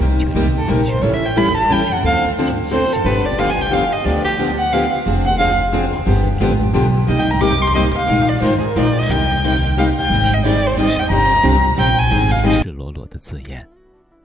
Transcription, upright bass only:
0.00 0.28 C2 medium
0.35 0.64 C2 medium
0.69 0.98 A#1 medium
1.02 1.83 A1 medium
2.03 2.84 D2 medium
3.04 3.85 G1 medium
4.05 4.86 D2 medium
5.06 5.87 F1 medium
6.06 6.34 G1 medium
6.40 6.69 G#1 medium
6.74 7.03 B1 medium
7.08 7.88 C2 medium
8.08 8.35 A#1 medium
8.41 8.70 G#1 medium
8.76 9.04 A#1 medium
9.09 9.90 C2 medium
10.10 10.90 G#1 medium
11.10 11.37 G1 medium
11.44 11.72 C2 medium
11.78 12.06 A#1 medium
12.11 12.62 G#1 medium

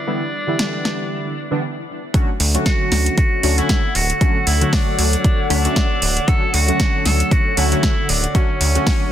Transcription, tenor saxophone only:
0.00 1.62 D4 medium
2.66 3.14 F#4 loud
3.18 3.60 F#4 medium
3.58 3.97 E4 loud
3.95 4.48 F#4 loud
4.47 4.74 E4 loud
4.73 5.50 D4 loud
5.50 6.30 D4 loud
6.28 6.55 A4 loud
6.54 7.07 F#4 loud
7.06 7.33 A4 loud
7.32 7.59 F#4 loud
7.57 8.11 E4 loud
8.09 8.34 D4 medium
8.35 9.12 C#4 medium

